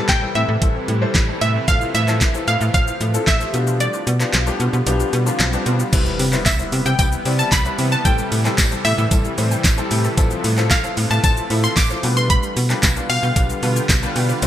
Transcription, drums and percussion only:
0.09 kick, snare, clap, closed hi-hat
0.35 closed hi-hat
0.62 kick, closed hi-hat
0.88 closed hi-hat
1.15 kick, snare, clap, closed hi-hat
1.41 closed hi-hat
1.68 kick, closed hi-hat, shaker
1.81 shaker
1.95 closed hi-hat, shaker
2.08 clap, shaker
2.21 kick, snare, clap, closed hi-hat, shaker
2.34 shaker
2.48 closed hi-hat, shaker
2.61 shaker
2.74 kick, closed hi-hat, shaker
2.88 shaker
3.01 closed hi-hat, shaker
3.14 shaker
3.27 kick, snare, clap, closed hi-hat, shaker
3.41 shaker
3.54 closed hi-hat, shaker
3.67 shaker
3.80 closed hi-hat, shaker
3.93 shaker
4.07 closed hi-hat, shaker
4.20 clap, shaker
4.33 snare, clap, closed hi-hat, shaker
4.47 shaker
4.60 closed hi-hat, shaker
4.73 shaker
4.87 closed hi-hat, shaker
5.00 shaker
5.13 closed hi-hat, shaker
5.27 shaker
5.40 snare, clap, closed hi-hat, shaker
5.53 shaker
5.66 closed hi-hat, shaker
5.80 shaker
5.93 kick, closed hi-hat, crash, shaker
6.06 shaker
6.19 open hi-hat, tambourine, shaker
6.33 clap, shaker
6.46 kick, snare, clap, closed hi-hat, tambourine, shaker
6.59 shaker
6.72 open hi-hat, tambourine, shaker
6.86 shaker
6.99 kick, closed hi-hat, tambourine, shaker
7.12 shaker
7.25 open hi-hat, tambourine, shaker
7.39 shaker
7.52 kick, snare, clap, closed hi-hat, tambourine, shaker
7.65 shaker
7.79 open hi-hat, tambourine, shaker
7.92 shaker
8.05 kick, closed hi-hat, tambourine, shaker
8.18 shaker
8.32 open hi-hat, tambourine, shaker
8.45 clap, shaker
8.58 kick, snare, clap, closed hi-hat, tambourine, shaker
8.71 shaker
8.85 open hi-hat, tambourine, shaker
8.98 shaker
9.11 kick, closed hi-hat, tambourine, shaker
9.25 shaker
9.38 open hi-hat, tambourine, shaker
9.51 shaker
9.64 kick, snare, clap, closed hi-hat, tambourine, shaker
9.78 shaker
9.91 open hi-hat, tambourine, shaker
10.04 shaker
10.18 kick, closed hi-hat, tambourine, shaker
10.31 shaker
10.44 open hi-hat, tambourine, shaker
10.57 clap, shaker
10.71 kick, snare, clap, closed hi-hat, tambourine, shaker
10.84 shaker
10.97 open hi-hat, tambourine, shaker
11.10 shaker
11.24 kick, closed hi-hat, tambourine, shaker
11.37 shaker
11.50 open hi-hat, tambourine, shaker
11.64 shaker
11.77 kick, snare, clap, closed hi-hat, tambourine, shaker
11.90 shaker
12.03 open hi-hat, tambourine, shaker
12.17 shaker
12.30 kick, closed hi-hat, shaker
12.43 shaker
12.57 open hi-hat, tambourine, shaker
12.70 clap, shaker
12.83 kick, snare, clap, closed hi-hat, tambourine, shaker
12.96 shaker
13.09 open hi-hat, tambourine, shaker
13.23 shaker
13.36 kick, closed hi-hat, tambourine, shaker
13.50 shaker
13.63 open hi-hat, tambourine, shaker
13.76 shaker
13.89 kick, snare, clap, closed hi-hat, tambourine, shaker
14.03 shaker
14.16 open hi-hat, tambourine, shaker
14.29 shaker
14.42 closed hi-hat, tambourine, shaker

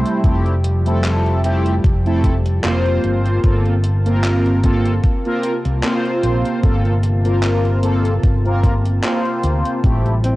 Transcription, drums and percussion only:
0.06 closed hi-hat
0.24 kick, closed hi-hat
0.46 closed hi-hat
0.64 closed hi-hat
0.86 closed hi-hat
1.04 clap, closed hi-hat
1.26 closed hi-hat
1.44 closed hi-hat
1.66 closed hi-hat
1.84 kick, closed hi-hat
2.06 closed hi-hat
2.24 kick, closed hi-hat
2.46 closed hi-hat
2.64 clap, closed hi-hat
2.86 closed hi-hat
3.04 closed hi-hat
3.26 closed hi-hat
3.44 kick, closed hi-hat
3.66 closed hi-hat
3.84 closed hi-hat
4.06 closed hi-hat
4.24 clap, closed hi-hat
4.46 closed hi-hat
4.63 kick, closed hi-hat
4.85 closed hi-hat
5.04 kick, closed hi-hat
5.25 closed hi-hat
5.44 closed hi-hat
5.65 closed hi-hat
5.83 clap, closed hi-hat
6.05 closed hi-hat
6.23 closed hi-hat
6.45 closed hi-hat
6.63 kick, closed hi-hat
6.85 closed hi-hat
7.03 closed hi-hat
7.25 closed hi-hat
7.43 clap, closed hi-hat
7.65 closed hi-hat
7.83 closed hi-hat
8.05 closed hi-hat
8.23 kick, closed hi-hat
8.45 closed hi-hat
8.63 kick, closed hi-hat
8.85 closed hi-hat
9.04 clap, closed hi-hat
9.25 closed hi-hat
9.43 closed hi-hat
9.65 closed hi-hat
9.84 kick, closed hi-hat
10.05 closed hi-hat
10.24 closed hi-hat

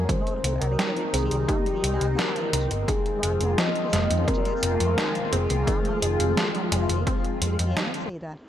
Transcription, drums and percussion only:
0.09 kick, closed hi-hat
0.27 closed hi-hat
0.44 closed hi-hat
0.62 closed hi-hat
0.79 snare, closed hi-hat
0.97 closed hi-hat
1.14 closed hi-hat
1.31 closed hi-hat
1.49 kick, closed hi-hat
1.66 closed hi-hat
1.84 closed hi-hat
2.01 closed hi-hat
2.19 snare, closed hi-hat
2.36 closed hi-hat
2.53 closed hi-hat
2.71 closed hi-hat
2.88 kick, closed hi-hat
3.06 closed hi-hat
3.23 closed hi-hat
3.41 closed hi-hat
3.58 snare, closed hi-hat
3.76 closed hi-hat
3.93 snare, closed hi-hat
4.11 closed hi-hat
4.28 kick, closed hi-hat
4.45 closed hi-hat
4.63 closed hi-hat
4.80 closed hi-hat
4.98 snare, closed hi-hat
5.15 closed hi-hat
5.33 closed hi-hat
5.50 closed hi-hat
5.67 kick, closed hi-hat
5.85 closed hi-hat
6.02 closed hi-hat
6.20 closed hi-hat
6.37 snare, closed hi-hat
6.55 closed hi-hat
6.72 closed hi-hat
6.89 closed hi-hat
7.07 kick, closed hi-hat
7.25 closed hi-hat
7.42 closed hi-hat
7.59 closed hi-hat
7.77 snare, closed hi-hat
7.94 closed hi-hat

